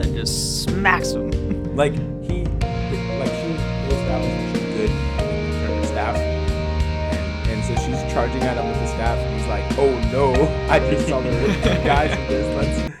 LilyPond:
<<
  \new Staff \with { instrumentName = "Grand piano" } { \time 4/4 \key bes \dorian \tempo 4 = 93 <d' bes'>4 <bes g'>8 <d' c''>8 <d' bes'>4. r8 | <bes' f''>8. <f' des''>16 <bes' ees''>4 <f' des''>16 <ees' c''>8. <des' bes'>8. r16 | <aes' ees''>8. <ees' c''>16 <aes' des''>8 <g' ees''>2 r8 | <bes' g''>16 <g' ees''>8. <bes' g''>16 <aes' f''>8. <g' ees''>4. r8 |
<g' ees''>8. <ees' c''>8. <des' bes'>8 <g' ees''>4 <ees' c''>4 | }
  \new Staff \with { instrumentName = "Grand piano" } { \clef bass \time 4/4 \key bes \dorian <d g bes>1 | <des f bes>2~ <des f bes>8 <des f bes>8 r4 | <ees aes bes>4. r2 r8 | <ees g bes>4. r2 r8 |
r8 <ees g bes>4. r4 <ees g bes>8 r8 | }
  \new Staff \with { instrumentName = "Overdriven electric guitar" } { \time 4/4 \key bes \dorian r1 | <bes, f des' f' bes'>8 <des' f' bes'>8 <f des' f' bes'>8 <des' f' bes'>8 <bes, f des' f' bes'>8 <des' f' bes'>8 <f des' f' bes'>8 <des' f' bes'>8 | <ees aes ees' bes'>8 <aes ees' bes'>8 <ees aes ees' bes'>8 <aes ees' bes'>8 <ees aes ees' bes'>8 <aes ees' bes'>8 <ees aes ees' bes'>8 <aes ees' bes'>8 | <c g bes ees' bes'>8 <bes ees' bes'>8 <g bes ees' bes'>8 <bes ees' bes'>8 <c g bes ees' bes'>8 <bes ees' bes'>8 <g bes ees' bes'>8 <bes ees' bes'>8 |
<c g bes ees' bes'>8 <bes ees' bes'>8 <g bes ees' bes'>8 <bes ees' bes'>8 <c g bes ees' bes'>8 <bes ees' bes'>8 <g bes ees' bes'>8 <bes ees' bes'>8 | }
  \new Staff \with { instrumentName = "Fingered electric bass" } { \clef bass \time 4/4 \key bes \dorian f,,4 f,,4 f,,4. aes,,8 | bes,,4. bes,,8 bes,,4. des,8 | ees,4. ees,8 ees,4. bes,,8 | c,4. c,8 c,4. bes,,8 |
c,4. c,8 c,4. c,8 | }
  \new DrumStaff \with { instrumentName = "Drums" } \drummode { \time 4/4 <hh bd>8 hh8 <hc hh sn>16 sn16 hh8 <bd sn>8 tommh16 tommh16 toml8 tomfh16 tomfh16 | <cymc bd>8 hh8 <hc hh sn>16 sn16 hh8 <hh bd>8 hh16 hh16 <hc hh sn>8 <hho bd>8 | <hh bd>8 hh8 <hc hh sn>16 sn16 hh8 <hh bd>8 <hh bd>8 <hc hh sn>8 <hho bd>8 | <hh bd>8 hh8 <hc hh sn>8 hh16 hh16 <hh bd>8 hh8 <hc hh sn>8 <hho bd>8 |
<hh bd>8 hh8 <hc hh sn>8 hh8 <hh bd>8 <hh bd>8 sn8 sn16 sn16 | }
>>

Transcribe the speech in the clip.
then just smacks him. like he, th- like she, they established that she's good, like with her staff, and and so she's charging at him with the staff, and he's like, oh no, I just saw her whip two guys with this. Let's